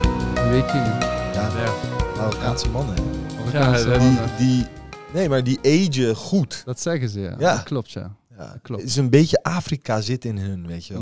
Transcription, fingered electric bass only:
0.04 B1
0.20 A#1
0.36 B1
0.85 B2
1.02 B1
1.34 F#2
1.67 muted fingered electric bass stroke
1.83 B2
2.16 B2
2.32 B1
2.65 B1
2.97 C2
3.46 C3
3.62 C2
3.95 D#2
4.28 C3
4.77 C2
5.09 D#2
5.25 A#1
5.42 A1
5.58 A#1
6.07 A#2
6.23 A#1
6.56 G#2
6.89 muted fingered electric bass stroke
7.05 A#2
7.38 A#2
7.54 A#1
7.86 A1

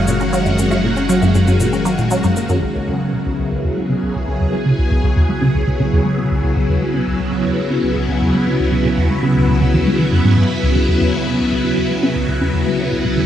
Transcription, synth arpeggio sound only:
0.08 A#2
0.20 C#4
0.33 F#3
0.46 F#2
0.59 F#2
0.71 F#2
0.84 A#2
0.97 C#4
1.09 F#3
1.22 F#2
1.35 F#2
1.48 F#2
1.60 A#2
1.73 C#4
1.85 F#3
1.98 A#2
2.11 F#3
2.24 F#2
2.37 A#3
2.49 F#2
2.62 C#2
2.75 C#2
2.88 E2
3.00 G#3
3.13 C#3
3.26 C#2
3.38 C#2
3.51 C#2
3.64 E2
3.76 G#3
3.89 C#3
4.02 C#2
4.15 C#2
4.27 C#2
4.40 E2
4.53 G#3
4.66 C#3
4.78 C#2
4.91 C#2
5.03 C#2
5.16 E2
5.29 G#3
5.41 C#3
5.54 C#2
5.67 C#2
5.80 C#2
5.92 E2
6.05 G#3
6.18 C#3
6.31 C#2
6.43 C#2
6.56 C#2
6.69 E2
6.81 G#3
6.94 C#3
7.07 C#2
7.19 C#2
7.32 C#2
7.45 E2
7.58 G#3
7.70 C#3
7.83 C#2
7.96 C#2
8.08 C#2
8.21 E2
8.34 G#3
8.47 C#3
8.59 C#2
8.72 C#2
8.85 C#2
8.98 E2
9.10 G#3
9.23 C#3
9.36 C#2
9.48 C#2
9.61 C#2
9.74 E2
9.86 G#3
9.99 E3
10.12 F#2
10.25 G#2
10.37 G#2
10.50 C#3
10.63 C#2
10.76 C#2
10.88 E2
11.01 E2
11.14 G#3
11.26 C#3
11.39 C#2
11.52 C#2
11.64 E2
11.77 E2
11.90 G#3
12.03 C#3
12.15 C#2
12.28 C#2
12.41 E2
12.54 E2
12.66 G#3
12.79 C#3
12.92 C#2
13.04 C#2
13.17 E2

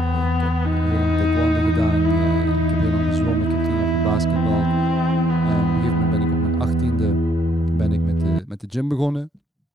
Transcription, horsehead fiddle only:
Already playing: B3
0.65 D#4
2.05 E4
2.48 D#4
3.44 E4
4.35 C4
5.29 B3
8.19 E4

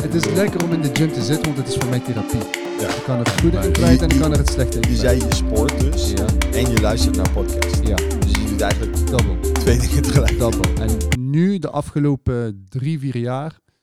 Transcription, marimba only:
0.00 D4
0.23 G4
0.47 C4
0.71 D4
0.84 A4
1.08 F4
1.33 A4
1.44 D4
1.68 G4
1.92 C4
2.17 D4
2.29 A4
2.53 F4
2.78 A4
3.38 D4
3.63 G4
3.87 C4
4.11 D4
4.23 A4
4.48 F4
4.72 A4
4.84 D4
5.08 G4
5.32 C4
5.56 D4
5.69 A4
5.93 F4
6.17 A4
6.29 D4
6.53 G4
6.77 C4
7.01 D4
7.14 A4
7.38 F4
7.62 A4
7.73 D4
7.97 G4
8.22 C4
8.46 D4
8.58 A4
8.83 F4
9.07 A4
9.18 D4
9.43 G4
9.67 C4
9.91 D4
10.04 A4
10.28 F4
10.52 D4
10.64 A4
10.88 A4
11.12 D4

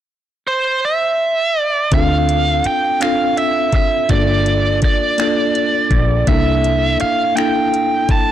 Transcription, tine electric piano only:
1.92 C4 D4 F4 A4
3.00 C4 D4 F4
3.05 A4
4.09 A#3 D4 F4 G#4
4.19 A4
5.18 A#3 D4 F4
5.22 A4
6.27 A#3 D4 E4 A4
7.35 A#3 D4 E4 A4

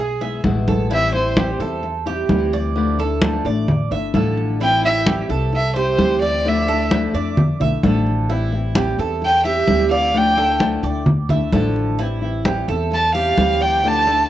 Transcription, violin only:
Already playing: G#4
0.94 E5
1.15 C5
4.63 G5
4.85 E5
5.56 E5
5.77 C5
6.23 D5
6.48 E5
9.25 G5
9.47 E5
9.92 F5
10.17 G5
12.94 A5
13.15 F5
13.62 G5
13.87 A5

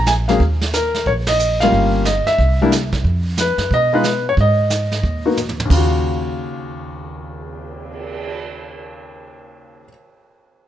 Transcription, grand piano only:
0.07 G#5
0.28 F#3 A#3 C#4 G#4 F5
0.74 A#4
1.07 C#5
1.28 D#5
1.60 G3 A#3 C#4 F4 F5
2.06 D#5
2.27 E5
2.62 G3 A#3 D4 E4
3.40 B4
3.74 D#5
3.93 G#3 B3 D#4 F4 B4
4.29 C#5
4.41 D#5
5.26 A#3 B3 D#4 F#4
5.65 D#2
5.70 C#3 F4
5.77 F#4

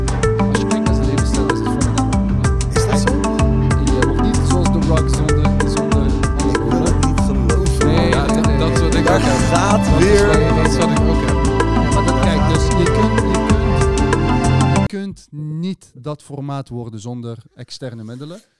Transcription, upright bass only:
Already playing: E1
0.23 A1
0.86 A1
1.34 A1
1.81 A1
2.29 E1
2.75 A1
3.39 F1
3.87 F1
4.34 F1
4.82 C2
5.29 F1
5.92 F1
6.40 F1
6.86 F1
7.34 C2
7.82 F1
8.44 A1
8.92 A1
9.39 A1
9.87 E1
10.34 A1
10.97 A1
11.45 A1
11.92 A1
12.40 E1
12.86 A1
13.50 F1
13.97 F1
14.44 F1

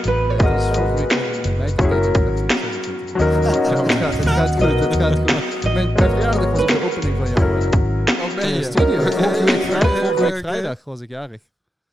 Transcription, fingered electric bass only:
0.05 A1
0.40 G#1
1.45 F#1
1.79 F#1
2.15 G#1
3.19 D#2
4.24 D#2
4.59 B1
4.94 D#2
5.64 A1
5.99 G#1
7.03 F#1
7.37 F#1
7.73 G#1

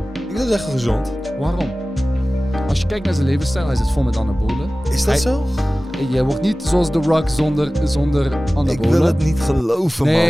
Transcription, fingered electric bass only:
1.97 C2
2.69 F2
3.05 F2
3.41 C2
3.77 C2
4.86 C2
5.58 G1
7.75 C2
8.47 F2
8.83 F2
9.20 C2
9.56 C2

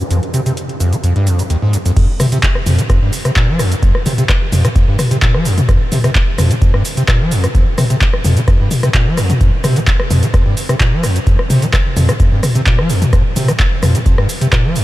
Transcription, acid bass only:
0.11 F2
0.34 C3
0.46 C3
0.80 F2
0.93 F3
1.04 F2
1.16 G2
1.27 F2
1.39 G#2
1.50 D#2
1.62 G#2
1.73 F2
1.86 F2
1.97 F2
2.20 C3
2.32 C3
2.66 F2
2.79 F3
2.90 F2
3.02 G2
3.25 C3
3.36 A#2
3.48 F3
3.59 F2
3.72 G2
3.83 F2
4.06 C3
4.18 C3
4.52 F2
4.65 F3
4.76 F2
4.88 G2
5.11 C3
5.22 A#2
5.34 F3
5.45 F2
5.58 G2
5.69 F2
5.92 C3
6.04 C3
6.38 F2
6.51 F3
6.62 F2
6.74 G2
6.97 C3
7.08 A#2
7.21 F3
7.32 F2
7.44 G2
7.55 F2
7.78 C3
7.90 C3
8.25 F2
8.37 F3
8.48 F2
8.60 G2
8.83 C3
8.94 A#2
9.07 F3
9.18 F2
9.30 G2
9.41 F2
9.64 C3
9.76 F3
10.11 F2
10.23 F3
10.34 F2
10.46 G2
10.69 C3
10.80 A#2
10.92 F3
11.04 F2
11.16 G2
11.27 F2
11.50 C3
11.62 F3
11.97 F2
12.09 F3
12.20 F2
12.32 G2
12.55 C3
12.66 A#2
12.79 F3
12.90 F2
13.02 G2
13.13 F2
13.36 C3
13.48 F3
13.83 F2
13.95 F3
14.06 F2
14.18 G2
14.41 C3
14.52 A#2
14.65 F3
14.76 F2

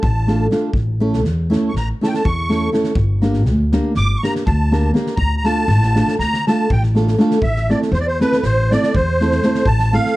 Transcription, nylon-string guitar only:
0.27 A3 D4 F4 A4
0.51 A3 D4 F4 A4
1.00 A3 C#4 E4 A4
1.50 A3 C#4 E4 A4
2.01 A3 C#4 E4 A4
2.49 A3 C#4 E4 A4
2.72 A3 C#4 E4 A4
3.22 A#3 D4 G4 A#4
3.73 A#3 D4 G4 A#4
4.23 A#3 D4 G4 A#4
4.71 A#3 D4 G4 A#4
4.94 A#3 D4 G4 A#4
5.44 A3 D4 F4 A4
5.95 A3 D4 F4 A4
6.47 A3 D4 F4 A4
6.95 A3 D4 F4 A4
7.18 A3 D4 F4 A4
7.70 A3 C4 E4 A4
8.20 A3 C4 E4 A4
8.71 A3 C4 E4 A4
9.20 A3 C4 E4 A4
9.43 A3 C4 E4 A4
9.92 A3 C4 E4 A4

